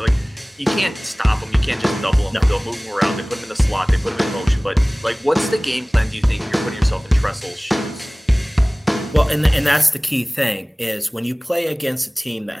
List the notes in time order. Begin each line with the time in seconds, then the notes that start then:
0.07 kick, open hi-hat
0.37 open hi-hat
0.66 snare, open hi-hat
0.95 open hi-hat
1.25 kick, open hi-hat
1.54 kick, open hi-hat
1.70 snare
1.84 snare, open hi-hat
2.13 kick, open hi-hat
2.42 kick, open hi-hat
2.72 open hi-hat
3.01 snare, open hi-hat
3.31 open hi-hat
3.60 kick, open hi-hat
3.89 kick, open hi-hat
4.05 snare
4.19 snare, open hi-hat
4.47 kick, open hi-hat
4.77 kick, open hi-hat
5.06 open hi-hat
5.35 snare, open hi-hat
5.65 open hi-hat
5.94 kick, open hi-hat
6.24 kick, open hi-hat
6.39 snare
6.53 snare, open hi-hat
6.82 kick, open hi-hat
7.11 kick, open hi-hat
7.41 open hi-hat
7.70 snare, open hi-hat
7.99 open hi-hat
8.29 kick, open hi-hat
8.58 kick, open hi-hat
8.87 snare, open hi-hat
9.16 kick, open hi-hat
9.45 kick, open hi-hat
9.74 open hi-hat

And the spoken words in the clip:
Like, you can't stop him. You can't just double him because no. they'll move him around. They put him in the slot. They put him in motion. But like, what's the game plan? Do you think if you're putting yourself in Tressel's shoes? Well, and and that's the key thing is when you play against a team that